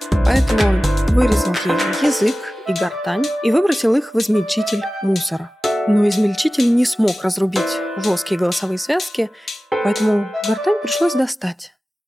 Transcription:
0.01 closed hi-hat medium
0.01 cabasa soft
0.12 0.51 C2 loud
0.12 0.46 D4 medium
0.12 0.46 E4 medium
0.12 0.46 B4 medium
0.12 0.46 C5 medium
0.12 kick loud
0.12 closed hi-hat medium
0.12 cabasa soft
0.25 open hi-hat medium
0.36 kick medium
0.36 open hi-hat loud
0.36 cabasa medium
0.49 0.56 G1 loud
0.49 0.81 D4 medium
0.49 0.81 E4 medium
0.49 0.81 B4 medium
0.49 0.81 C5 medium
0.49 clap soft
0.49 closed hi-hat medium
0.49 cabasa soft
0.59 kick loud
0.59 clap loud
0.59 closed hi-hat medium
0.59 cabasa soft
0.84 1.25 G1 medium
0.84 1.18 D4 medium
0.84 1.18 E4 medium
0.84 1.18 B4 medium
0.84 1.18 C5 medium
0.84 open hi-hat loud
0.84 cabasa medium
0.97 closed hi-hat medium
0.97 cabasa soft
1.08 kick loud
1.08 closed hi-hat medium
1.08 cabasa soft
1.21 1.30 D4 medium
1.21 1.30 E4 medium
1.21 1.30 B4 medium
1.21 1.30 C5 loud
1.32 1.40 C2 medium
1.32 1.46 D4 medium
1.32 1.46 E4 medium
1.32 1.46 B4 medium
1.32 1.46 C5 loud
1.32 open hi-hat loud
1.32 cabasa medium
1.45 closed hi-hat medium
1.45 cabasa soft
1.55 clap loud
1.55 closed hi-hat medium
1.55 cabasa soft
1.69 2.01 D4 loud
1.69 2.01 E4 medium
1.69 2.01 B4 medium
1.69 2.01 C5 loud
1.80 clap medium
1.80 open hi-hat medium
1.80 cabasa medium
1.93 closed hi-hat medium
1.93 cabasa soft
2.04 5.61 A4 medium
2.04 5.61 B4 medium
2.04 5.61 C5 medium
2.04 5.61 G5 medium
2.04 crash medium
2.28 open hi-hat medium
2.65 2.72 E5 medium
2.76 2.85 E5 medium
2.76 open hi-hat medium
2.90 3.03 D5 medium
3.13 3.48 D5 medium
3.24 open hi-hat loud
3.72 open hi-hat medium
4.20 open hi-hat loud
4.33 4.47 D5 medium
4.57 4.71 E5 medium
4.68 open hi-hat medium
4.81 4.88 G5 medium
4.92 5.01 G5 medium
5.16 open hi-hat loud
5.64 7.53 F#4 medium
5.64 7.53 A4 medium
5.64 7.53 D5 medium
5.64 7.53 E5 medium
5.64 open hi-hat loud
6.12 open hi-hat loud
6.60 open hi-hat loud
7.08 open hi-hat loud
7.56 9.69 E4 medium
7.56 9.69 B4 medium
7.56 9.69 C5 medium
7.56 9.69 D5 medium
7.56 open hi-hat loud
8.04 open hi-hat medium
8.52 open hi-hat medium
9.00 open hi-hat loud
9.48 open hi-hat loud
9.72 11.19 A4 medium
9.72 11.19 B4 medium
9.72 11.19 C5 medium
9.72 11.19 G5 medium
9.96 open hi-hat loud
10.33 10.40 E5 medium
10.44 10.52 E5 medium
10.44 open hi-hat loud
10.57 10.71 D5 medium
10.81 11.04 D5 medium
10.92 open hi-hat loud
11.05 11.19 D5 medium

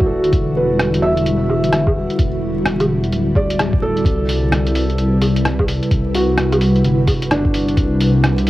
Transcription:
0.00 0.32 D1 loud
0.00 4.01 D3 medium
0.00 8.49 G3 medium
0.00 8.49 E4 medium
0.00 1.12 F#4 medium
0.00 4.01 F#4 medium
0.00 0.57 B4 medium
0.00 3.36 D5 medium
0.00 1.02 E5 medium
0.00 kick loud
0.06 1.24 A4 medium
0.24 closed hi-hat soft
0.33 2.08 E1 medium
0.33 kick loud
0.33 closed hi-hat medium
0.57 1.82 B4 medium
0.80 cross-stick loud
0.80 closed hi-hat medium
0.94 closed hi-hat medium
1.02 2.28 E5 medium
1.17 closed hi-hat soft
1.26 closed hi-hat medium
1.50 low woodblock soft
1.64 closed hi-hat medium
1.73 cross-stick loud
1.73 closed hi-hat medium
1.87 kick loud
1.87 low woodblock soft
2.10 closed hi-hat soft
2.19 3.11 E1 medium
2.19 kick loud
2.19 closed hi-hat medium
2.66 cross-stick loud
2.66 closed hi-hat medium
2.80 closed hi-hat medium
2.80 low woodblock medium
3.04 closed hi-hat soft
3.12 4.04 D1 loud
3.12 closed hi-hat medium
3.35 4.25 D5 medium
3.35 kick loud
3.35 low woodblock soft
3.50 closed hi-hat medium
3.59 cross-stick loud
3.59 closed hi-hat medium
3.59 low woodblock soft
3.73 kick loud
3.82 4.25 A4 medium
3.97 closed hi-hat soft
4.05 5.80 C2 loud
4.05 8.49 C3 medium
4.05 8.49 B4 medium
4.05 kick loud
4.05 closed hi-hat medium
4.29 open hi-hat medium
4.52 cross-stick loud
4.52 closed hi-hat medium
4.66 closed hi-hat medium
4.75 open hi-hat medium
4.90 closed hi-hat soft
4.98 closed hi-hat medium
5.21 open hi-hat medium
5.21 low woodblock soft
5.36 closed hi-hat medium
5.45 cross-stick loud
5.45 closed hi-hat medium
5.59 kick loud
5.59 low woodblock soft
5.68 open hi-hat medium
5.83 closed hi-hat soft
5.91 6.83 C2 loud
5.91 kick loud
5.91 closed hi-hat medium
6.15 7.40 F#4 medium
6.15 open hi-hat medium
6.38 cross-stick loud
6.38 closed hi-hat medium
6.52 closed hi-hat medium
6.52 low woodblock medium
6.61 open hi-hat medium
6.76 closed hi-hat soft
6.84 7.76 G1 loud
6.84 closed hi-hat medium
7.07 kick loud
7.07 open hi-hat medium
7.07 low woodblock soft
7.22 closed hi-hat medium
7.31 8.49 D4 medium
7.31 cross-stick loud
7.31 closed hi-hat medium
7.45 kick loud
7.54 open hi-hat medium
7.69 closed hi-hat soft
7.77 8.49 C2 loud
7.77 kick loud
7.77 closed hi-hat medium
8.01 open hi-hat medium
8.24 cross-stick loud
8.24 closed hi-hat medium
8.38 closed hi-hat medium

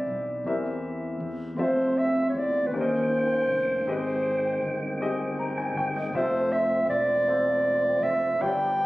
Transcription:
0.00 0.41 E3 medium
0.00 0.22 C4 medium
0.00 0.23 G4 medium
0.00 0.23 B4 medium
0.00 0.80 D5 medium
0.00 0.23 E5 medium
0.07 0.42 B1 medium
0.44 1.17 E2 medium
0.44 1.56 E3 medium
0.44 1.37 C4 medium
0.44 1.37 G4 medium
0.44 1.37 A#4 medium
0.44 1.37 E5 medium
1.20 1.56 E2 medium
1.56 2.31 F2 medium
1.56 2.70 C3 medium
1.56 2.70 A3 soft
1.56 2.71 C4 soft
1.56 2.50 C4 medium
1.56 2.70 F4 medium
1.56 2.50 F4 medium
1.56 2.50 A4 medium
1.56 2.50 E5 medium
1.61 2.00 C5 medium
1.98 2.29 E5 medium
2.29 2.39 C#5 medium
2.35 2.70 E2 medium
2.35 2.68 D5 medium
2.67 2.78 B4 medium
2.72 3.44 D#2 medium
2.72 3.83 D#3 medium
2.72 6.11 D#3 medium
2.72 3.86 A#3 soft
2.72 3.64 C#4 medium
2.72 3.86 C#4 soft
2.72 3.64 G4 soft
2.72 3.65 A#4 soft
2.72 2.80 D5 soft
2.72 6.11 G5 medium
2.77 3.88 C5 medium
2.81 3.68 D#5 medium
3.47 3.83 F1 medium
3.85 4.58 G#1 medium
3.85 6.12 G#3 soft
3.85 4.97 G#3 medium
3.85 8.36 C4 medium
3.85 4.78 C4 medium
3.85 4.78 G4 medium
3.85 4.78 G#4 medium
3.85 4.79 D#5 medium
3.91 4.99 C5 medium
4.62 5.72 G1 medium
5.01 5.91 C4 medium
5.01 5.92 G4 medium
5.01 5.92 G#4 medium
5.01 5.39 D#5 medium
5.39 5.57 A#5 medium
5.58 5.75 G#5 medium
5.75 6.10 G1 medium
5.75 5.95 G5 medium
5.96 6.32 D#5 soft
6.13 6.85 F1 medium
6.13 8.37 F3 medium
6.13 8.38 A3 soft
6.13 7.05 C4 medium
6.13 8.38 F4 medium
6.13 7.05 F4 medium
6.13 6.21 G4 soft
6.13 6.54 C5 medium
6.13 7.05 E5 medium
6.21 7.08 A4 medium
6.52 6.89 E5 medium
6.87 7.98 E1 medium
6.87 8.05 D5 medium
7.27 8.18 C4 medium
7.27 8.18 F4 soft
7.27 8.18 A4 medium
7.27 8.18 C5 medium
8.02 8.37 F1 medium
8.02 8.43 E5 medium
8.38 8.86 G1 medium
8.38 8.86 G2 soft
8.38 8.86 F3 medium
8.38 8.86 B3 soft
8.38 8.86 B3 medium
8.38 8.86 D4 soft
8.38 8.86 F4 medium
8.38 8.86 G4 medium
8.38 8.47 C#5 medium
8.38 8.86 G5 medium
8.48 8.86 D5 medium

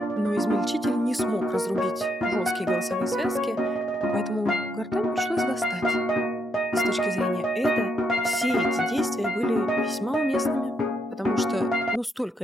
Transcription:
0.00 0.21 A#3 medium
0.00 0.21 D4 medium
0.00 0.21 F4 medium
0.00 0.09 D5 soft
0.10 0.15 D5 medium
0.16 0.23 D5 soft
0.25 0.32 D5 medium
0.37 0.45 A#3 medium
0.37 0.46 D4 medium
0.37 0.45 F4 medium
0.50 0.71 A#3 medium
0.50 0.71 D4 medium
0.50 0.71 F4 medium
0.84 1.05 A#3 medium
0.84 1.05 D4 medium
0.84 1.05 F4 medium
1.19 1.32 A#3 medium
1.19 1.32 D#4 medium
1.19 1.32 F#4 medium
1.41 1.62 A#3 medium
1.41 1.62 D#4 medium
1.41 1.62 F#4 medium
1.54 1.77 A#4 medium
1.75 2.02 A#3 medium
1.75 2.03 D#4 medium
1.75 2.03 F#4 medium
1.75 2.00 C#5 medium
2.01 2.23 D#5 medium
2.21 2.28 A#3 medium
2.21 2.28 D#4 medium
2.21 2.28 F4 medium
2.21 2.45 F5 medium
2.32 2.52 A#3 medium
2.32 2.52 D#4 medium
2.32 2.52 F#4 medium
2.46 2.68 F#5 loud
2.67 2.87 A#3 medium
2.67 2.87 D#4 medium
2.67 2.87 F#4 medium
2.67 2.90 D#5 medium
2.91 3.13 C#5 medium
3.01 3.14 A#3 medium
3.01 3.14 C#4 medium
3.01 3.14 F#4 medium
3.12 3.35 B4 medium
3.24 3.44 A#3 medium
3.24 3.44 C#4 medium
3.24 3.44 F#4 medium
3.35 3.58 C#5 medium
3.57 3.80 A#3 medium
3.57 3.80 C#4 medium
3.57 3.80 F#4 medium
3.57 3.64 D#5 medium
3.66 3.72 D#5 medium
3.76 3.80 D#5 medium
3.81 3.87 D#5 soft
3.88 3.93 D#5 medium
3.94 4.00 D#5 medium
4.01 4.09 G#3 medium
4.01 4.09 C#4 medium
4.01 4.10 F4 medium
4.01 4.08 D#5 medium
4.09 4.33 F4 medium
4.09 4.16 D#5 medium
4.14 4.34 G#3 medium
4.14 4.34 C#4 medium
4.45 4.67 G#3 medium
4.45 4.67 C#4 medium
4.45 4.67 F4 medium
4.45 5.17 F5 loud
4.92 4.99 A#3 medium
4.92 4.99 D#4 medium
4.92 4.99 F#4 medium
5.04 5.24 A#3 medium
5.04 5.24 D#4 medium
5.04 5.24 F#4 medium
5.18 5.37 F#5 loud
5.37 5.64 A#3 medium
5.37 5.64 D#4 medium
5.37 5.64 F#4 medium
5.37 5.59 F#5 medium
5.62 5.84 F5 loud
5.82 5.89 A#3 medium
5.82 5.89 D#4 medium
5.82 5.90 F#4 medium
5.82 6.05 F5 loud
5.94 6.07 A#3 medium
5.94 6.07 D#4 medium
5.94 6.08 F#4 medium
6.09 6.53 D#5 medium
6.16 6.50 A#3 medium
6.16 6.50 D#4 medium
6.16 6.50 F#4 medium
6.54 6.75 D#5 medium
6.73 6.80 A#3 medium
6.73 6.80 D#4 medium
6.73 6.80 F#4 medium
6.77 6.86 F5 loud
6.84 7.05 A#3 medium
6.84 7.05 D#4 medium
6.84 7.05 F#4 medium
6.99 7.18 D#5 medium
7.18 7.45 A#3 medium
7.18 7.45 D#4 medium
7.18 7.45 F#4 medium
7.18 7.43 C#5 medium
7.44 7.63 D#5 medium
7.64 7.71 A#3 medium
7.64 7.71 D#4 medium
7.64 7.71 F#4 medium
7.64 8.11 D#5 medium
7.77 7.89 A#3 medium
7.77 7.89 D#4 medium
7.77 7.89 F#4 medium
7.98 8.31 A#3 medium
7.98 8.31 D#4 medium
7.98 8.31 F#4 medium
8.10 8.16 F5 loud
8.18 8.24 F5 medium
8.25 8.31 F5 medium
8.33 8.39 F5 medium
8.42 8.47 F5 medium
8.50 8.61 C#4 medium
8.50 8.55 F5 medium
8.54 8.61 A#3 medium
8.54 8.61 F#4 medium
8.54 8.62 F5 medium
8.65 8.85 A#3 medium
8.65 8.85 C#4 medium
8.65 8.86 F#4 medium
8.65 8.70 F5 medium
8.79 9.20 F#5 loud
8.98 9.26 A#3 medium
8.98 9.26 C#4 medium
8.98 9.26 F#4 medium
9.24 9.65 F5 medium
9.43 9.51 A#3 medium
9.43 9.51 C#4 medium
9.43 9.51 F#4 medium
9.55 9.69 A#3 medium
9.55 9.69 C#4 medium
9.55 9.69 F#4 medium
9.68 10.12 D#5 medium
9.77 10.11 A#3 medium
9.77 10.12 C#4 medium
9.77 10.12 G#4 medium
10.14 10.34 D#5 medium
10.34 10.42 A#3 medium
10.34 10.42 C#4 medium
10.34 10.41 F#4 medium
10.34 10.77 C#5 medium
10.45 10.66 A#3 medium
10.45 10.66 C#4 medium
10.45 10.66 D#4 medium
10.79 11.07 A#3 medium
10.79 11.07 C#4 medium
10.79 11.08 G#4 medium
11.25 11.32 A#3 medium
11.25 11.33 C#4 medium
11.25 11.33 F#4 loud
11.38 11.51 A#3 medium
11.38 11.51 C#4 medium
11.38 11.51 F#4 medium
11.60 11.94 A#3 medium
11.60 11.94 C#4 medium
11.60 11.94 F#4 medium
11.72 11.79 F5 loud
11.81 11.86 F5 medium
11.88 11.93 F5 medium

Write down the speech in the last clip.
Но измельчитель не смог разрубить жесткие голосовые связки, поэтому гортань пришлось достать. И с точки зрения Эда, все эти действия были весьма уместными, потому что, ну, столько